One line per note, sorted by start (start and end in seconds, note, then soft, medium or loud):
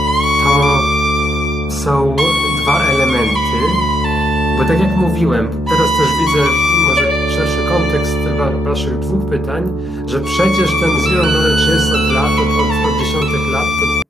0.00 2.33 D2 medium
0.07 0.64 C#6 medium
0.62 1.52 D6 medium
2.18 2.69 C#6 medium
2.34 6.12 D2 medium
2.68 3.10 D6 medium
3.08 3.37 C#6 medium
3.35 4.06 B5 medium
4.05 4.99 A5 medium
5.68 6.28 B5 medium
6.13 9.94 D2 medium
6.26 6.47 C#6 medium
6.45 6.99 D6 medium
6.97 7.05 D5 medium
7.04 7.12 C#5 medium
7.10 8.39 D5 medium
9.95 13.76 D2 medium
10.25 10.70 C#6 medium
10.68 11.07 D6 medium
11.05 11.25 E6 medium
11.24 11.95 F#6 medium
11.94 12.11 E6 medium
12.10 12.23 D6 medium
12.24 12.39 C#6 medium
12.37 12.48 B5 medium
12.48 12.61 C#6 medium
12.59 12.73 B5 medium
12.71 12.86 A5 medium
12.84 13.01 B5 medium
12.99 13.23 C#6 medium
13.22 13.29 E6 medium
13.28 14.02 D6 medium
13.77 14.02 D2 medium